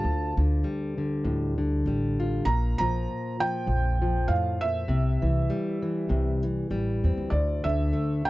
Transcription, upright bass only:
0.04 D2
0.37 D2
1.25 D2
1.86 A1
2.46 A#1
2.80 A#1
3.67 A#1
4.28 F2
4.89 C2
5.23 C2
6.10 C2
6.70 A1
7.04 E2
7.17 D2
7.31 D2
7.65 D2

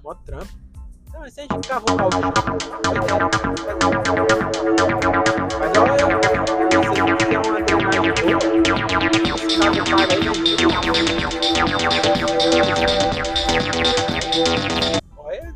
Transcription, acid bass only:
1.51 F#2
1.87 F#2
1.99 A2
2.12 F#2
2.23 F#2
2.36 A2
2.47 F#2
2.84 F#2
2.96 A2
3.08 F#2
3.20 F#2
3.33 A2
3.44 F#2
3.81 F#2
3.92 A2
4.05 F#2
4.17 F#2
4.29 A2
4.41 F#2
4.78 F#2
4.89 A2
5.02 F#2
5.13 F#2
5.26 A2
5.38 F#2
5.75 F#2
5.86 A2
5.99 F#2
6.10 F#2
6.23 A2
6.34 F#2
6.71 F#2
6.83 A2
6.95 F#2
7.07 F#2
7.20 A2
7.31 F#2
7.68 F#2
7.79 A2
7.92 F#2
8.04 F#2
8.16 A2
8.28 F#2
8.65 F#2
8.76 A2
8.89 F#2
9.01 F#2
9.13 A2
9.25 E2
9.62 E2
9.73 G2
9.86 E2
9.98 E2
10.10 G2
10.22 E2
10.58 E2
10.70 G2
10.83 E2
10.94 E2
11.07 G2
11.18 E2
11.55 E2
11.67 G2
11.79 E2
11.91 E2
12.03 G2
12.15 E2
12.52 E2
12.63 G2
12.76 E2
12.88 E2
13.00 G2
13.12 E2
13.49 E2
13.60 G2
13.73 E2
13.84 E2
13.97 G2
14.09 E2
14.46 E2
14.57 G2
14.70 E2
14.81 E2
14.94 G2

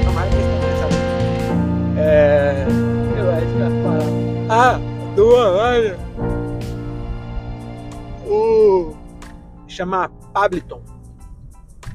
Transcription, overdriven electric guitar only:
0.02 A#3 F4 C5
0.31 F3 A#3 F4 C5
0.61 A#3 F4 C5
0.90 F3 A#3 F4 C5
1.20 A#3 F4 C5

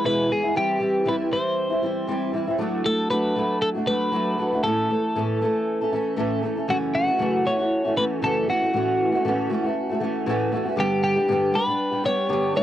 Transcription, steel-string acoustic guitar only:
0.04 E2 B2 E3 G#3 B3 E4
0.29 E3 G#3 B3 E4
0.43 E3 G#3 B3 E4
0.55 E3 G3 C4 E4
0.79 E3 G3 C4 E4
1.05 E3 G3 C4 E4
1.31 E3 G3 C4 E4
1.70 G3 C4 E4
1.81 E3 G3 C4 E4
2.07 E3 G3 C4 E4
2.33 E3 G3 C4 E4
2.47 G3 C4 E4
2.58 F#3 A3 D4 F#4
2.85 F#3 A3 D4 F#4
3.10 F#3 A3 D4 F#4
3.36 F#3 A3 D4 F#4
3.75 A3 D4 F#4
3.86 F#3 A3 D4 F#4
4.12 F#3 A3 D4 F#4
4.38 F#3 A3 D4 F#4
4.52 A3 D4 F#4
4.64 A2 E3 A3 C#4 A4
4.90 E3 A3 C#4 A4
5.15 A2 E3 A3 C#4 A4
5.41 E3 A3 C#4 A4
5.81 A3 C#4 A4
5.92 E3 A3 C#4 A4
6.16 A2 E3 A3 C#4 A4
6.42 E3 A3 C#4 A4
6.56 A3 C#4 A4
6.68 F#2 C#3 E3 A3 C#4 F#4
7.07 E3 A3 C#4 F#4
7.18 F#2 C#3 E3 A3 C#4 F#4
7.45 E3 A3 C#4 F#4
7.59 E3 A3 C#4 F#4
7.85 E3 A3 C#4 F#4
7.96 E3 A3 C#4 F#4
8.22 F#2 C#3 E3 A3 C#4 F#4
8.48 E3 A3 C#4 F#4
8.62 E3 A3 C#4 F#4
8.73 A2 E3 A3 C#4 F#4
9.12 A3 C#4 F#4
9.25 A2 E3 A3 C#4 F#4
9.49 E3 A3 C#4 F#4
9.63 A3 C#4 F#4
9.89 A3 C#4 F#4
10.00 E3 A3 C#4 F#4
10.26 A2 E3 A3 C#4 F#4
10.52 E3 A3 C#4 F#4
10.65 A3 C#4 F#4
10.76 G2 D3 G3 B3 D4 G4
11.16 G3 B3 D4 G4
11.28 G2 D3 G3 B3 D4 G4
11.52 G3 B3 D4 G4
11.67 G3 B3 D4 G4
11.91 G3 B3 D4 G4
12.04 G3 B3 D4 G4
12.29 G2 D3 G3 B3 D4 G4
12.55 G#3 B3 D4 E4

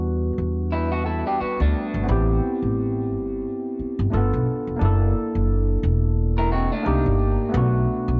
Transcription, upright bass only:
Already playing: E2
0.38 E2
1.40 muted upright bass stroke
1.60 D2
1.94 G1
2.09 A1
2.62 A1
3.11 G1
3.79 muted upright bass stroke
3.99 G1
4.13 G1
4.33 B1
4.67 E1
4.81 F#1
5.35 F#1
5.83 E1
6.86 C2
7.06 G1
7.54 B1
8.08 B1

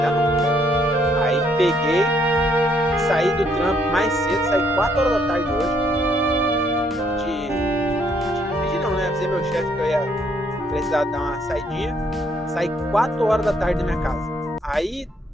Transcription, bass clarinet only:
Already playing: D3
1.43 D#3
3.46 G2
5.48 G#2
7.50 A#2
8.52 D3
9.56 C3
10.59 A#2
11.67 D#3

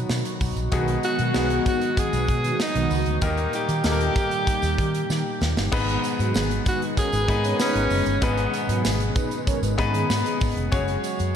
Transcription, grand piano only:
Already playing: B3 D#4 F#4 B4
0.72 B2 B3 D#4 F#4 G#4
1.34 B3 D#4 F#4 G#4
3.22 D#3 A#3 D#4 G4 A#4
3.84 A#3 D#4 G4 A4
3.92 A#4
5.72 G#2 B3 D#4 G#4 B4
7.28 B3 D#4 G#4 B4
8.22 G#2 B3 D#4 G#4 B4
9.78 B3 D#4 G#4 B4
10.72 C#4 F#4 G#4 C#5

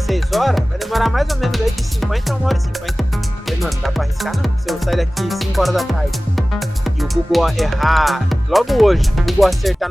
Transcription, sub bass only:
0.22 F1
0.47 F2
0.95 F1
1.19 F1
1.30 F1
1.78 F1
1.92 G#1
2.16 F1
2.40 F2
2.88 F1
3.13 F1
3.23 F1
3.72 F1
3.85 G#1
4.09 F1
4.34 F2
4.82 F1
5.55 G#1
6.03 F1
6.27 F2
6.76 F1
7.00 F1
7.10 F1
7.59 F1
7.72 G#1
7.97 F1
8.21 F2
8.69 F1
8.93 F1
9.04 F1
9.52 F1
9.66 G#1

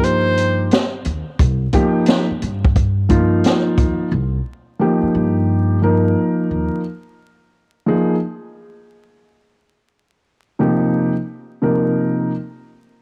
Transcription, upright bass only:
Already playing: G2
1.06 D#2
1.40 C2
2.31 muted upright bass stroke
2.42 G2
3.78 D#2
4.12 C2
5.02 muted upright bass stroke
5.15 G2
6.51 D#2

